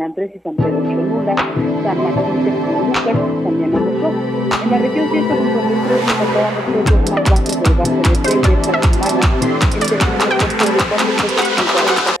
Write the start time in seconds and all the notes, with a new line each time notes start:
0.58 D3 E3 A3 C4 D4 E4 G4 A4 C5 D5 E5 A5
1.38 clap
1.56 E3 C4 D4
1.60 A4
1.97 C4 G4 D5 E5 C6
2.15 E3 C4 D4 G4 D5 E5 A5
2.95 clap
3.14 E3 C4 D4 G4 A4 D5 E5 C6
3.72 C3 G3 A3 C4 G4 A4 B4 C5 A5 B5
4.52 clap
4.70 G3 C4
4.74 A4
5.11 A3 G4 B4 C5 B5
5.28 G3 A3 C4 G4 B4 C5 A5, noise sweep
5.32 G4
6.09 clap
6.28 A3 G4 B4 C5 B5
6.66 G3 B3 C4 A4
6.85 D3 E3 A3 C4 E4 G4 A4 C5 D5 E5 A5, kick, clap, closed hi-hat, riser
7.07 closed hi-hat
7.17 D5
7.26 kick, clap, closed hi-hat
7.36 closed hi-hat
7.46 closed hi-hat
7.49 closed hi-hat
7.53 closed hi-hat
7.65 kick, clap, closed hi-hat
7.83 E3 C4 D4 A4, closed hi-hat
8.05 kick, clap, closed hi-hat
8.15 closed hi-hat
8.24 C4 G4 C5 D5 E5 C6, closed hi-hat
8.28 closed hi-hat
8.31 closed hi-hat
8.42 E3 C4 G4 D5 E5 A5, kick, clap, closed hi-hat
8.64 closed hi-hat
8.74 E5
8.83 kick, clap, closed hi-hat
8.93 closed hi-hat
9.03 closed hi-hat
9.06 closed hi-hat
9.09 closed hi-hat
9.22 kick, clap, closed hi-hat
9.41 E3 C4 D4 G4 A4 D5 E5 C6, closed hi-hat
9.62 kick, clap, closed hi-hat
9.72 closed hi-hat
9.81 D5, closed hi-hat
9.85 closed hi-hat
9.88 closed hi-hat
9.99 C3 G3 A3 C4 G4 B4 C5 F#5 A5 B5, kick, clap, closed hi-hat
10.03 A4
10.21 clap, closed hi-hat
10.31 G5
10.40 kick, clap, closed hi-hat
10.50 closed hi-hat
10.60 clap, closed hi-hat
10.63 closed hi-hat
10.66 closed hi-hat
10.79 kick, clap, closed hi-hat
10.97 G3 C4, clap, closed hi-hat
11.01 A4
11.19 kick, clap, closed hi-hat
11.29 closed hi-hat
11.38 A3 G4 B4 C5 F#5 B5, clap, closed hi-hat
11.42 closed hi-hat
11.45 closed hi-hat
11.56 G3 A3 C4 G4 B4 C5 E5 A5, kick, clap, closed hi-hat
11.60 G4
11.68 clap
11.78 clap, closed hi-hat
11.87 F#5, clap
11.97 kick, clap, closed hi-hat
12.07 clap, closed hi-hat